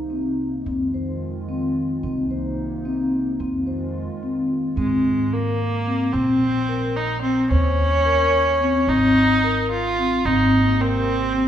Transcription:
Already playing: C2 C3 A#3 D#4
0.10 C4
0.64 F2 D#3 G#3 C4 F4
0.94 C5
1.49 C4
2.02 C2 C3 A#3 C4 D#4
2.31 C5
2.85 C4
3.38 F2 D#3 G#3 C4 F4
3.67 C5
4.23 C4
4.77 G#2 G#3 C4
5.33 A#3 A#4
5.87 C4
6.13 A#1 C4
6.69 A#4
6.97 D#4
7.22 C4
7.51 D#2 C#4 C5
8.05 A#4
8.61 C4
8.88 G#1 C4 D#4
9.44 A#4
9.72 F4
9.99 C4
10.23 G#1 C3 A#3 C4 D#4 G4
10.80 C4 A#4
11.34 C4

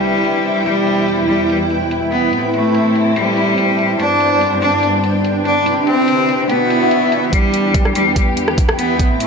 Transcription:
Already playing: C2 C3 G3 E4 G5
0.04 closed hi-hat
0.25 closed hi-hat
0.45 closed hi-hat
0.66 E2 B2 G3, closed hi-hat
0.87 closed hi-hat
0.92 B4
1.08 closed hi-hat
1.29 G3, closed hi-hat
1.50 closed hi-hat
1.70 closed hi-hat
1.91 closed hi-hat
2.12 B3, closed hi-hat
2.33 A2 A3 C4 E4, closed hi-hat
2.54 A3, closed hi-hat
2.60 C5
2.75 closed hi-hat
2.95 closed hi-hat
3.08 A5
3.16 G3, closed hi-hat
3.37 closed hi-hat
3.58 closed hi-hat
3.79 closed hi-hat
4.00 G2 G3 B3 D4, closed hi-hat
4.18 G5, closed hi-hat
4.41 closed hi-hat
4.62 D4, closed hi-hat
4.83 closed hi-hat
5.04 closed hi-hat
5.25 closed hi-hat
5.45 D4, closed hi-hat
5.66 C3 C4 E4 G4, closed hi-hat
5.87 C4, closed hi-hat
6.08 closed hi-hat
6.29 closed hi-hat
6.49 B2 B3 D4 F#4, closed hi-hat, swell
6.70 closed hi-hat
6.87 B4
6.91 closed hi-hat
7.12 closed hi-hat
7.33 E2 E3 G3 B3 E4 G4, kick, closed hi-hat
7.54 closed hi-hat
7.74 kick, closed hi-hat
7.85 cross-stick
7.94 G3 G5, closed hi-hat
8.16 kick, closed hi-hat
8.37 closed hi-hat
8.48 cross-stick
8.58 kick, closed hi-hat
8.69 cross-stick
8.79 B3, closed hi-hat
8.99 A2 A3 C4 E4, kick, closed hi-hat
9.20 A3, closed hi-hat

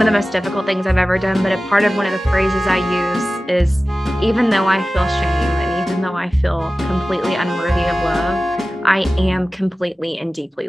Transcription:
Already playing: F2 G#3 F4
0.00 C4 F4 G#4 C5
0.23 F#4 A#4
0.44 G#3 C4 F4 G#4, snare, closed hi-hat
0.89 A#1, kick, closed hi-hat
1.14 F#4 A#4
1.35 A#3 C#4 F4 G#4 A#4, snare, closed hi-hat
1.80 A#3 C#4 F4 G#4 C5, snare, closed hi-hat
2.06 A#4 C#5
2.25 A#1 G#4 A#4 C#5, kick, closed hi-hat
2.69 A#3 C#4 F4 G#4, snare, closed hi-hat
3.14 A#3 C#4 F4 G#4, snare, closed hi-hat
3.59 C#2, kick, closed hi-hat
3.87 F4 G#4
4.05 G#3 C#4 F4 G#4, snare, closed hi-hat
4.32 F4 G#4
4.51 G#3 C#4 F4 G#4 A#4, snare, closed hi-hat
4.76 G#4 C5
4.96 C#2 F4 G#4 C#5, kick, closed hi-hat
5.41 G#3 C#4 F4 G#4, snare, closed hi-hat
5.86 G#3 C#4 F4 G#4, snare, closed hi-hat
6.32 C#2, kick, closed hi-hat
6.59 F4 G#4
6.77 G#3 C#4 F4 G#4, snare, closed hi-hat
7.21 G#3 C#4 F4 G#4 A#4, snare, closed hi-hat
7.47 G#4 C5
7.66 G#1 F4 G#4 C#5, kick, closed hi-hat
8.14 G#3 C#4 F4 G#4, snare, closed hi-hat
8.59 G#3 C#4 F4 G#4, snare, closed hi-hat
9.04 C#2 G#3 C#4 F4 G#4, snare, crash

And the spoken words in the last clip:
of the most difficult things I've ever done but a part of one of the phrases I use is even though I feel shame and even though I feel completely unworthy of love I am completely and deeply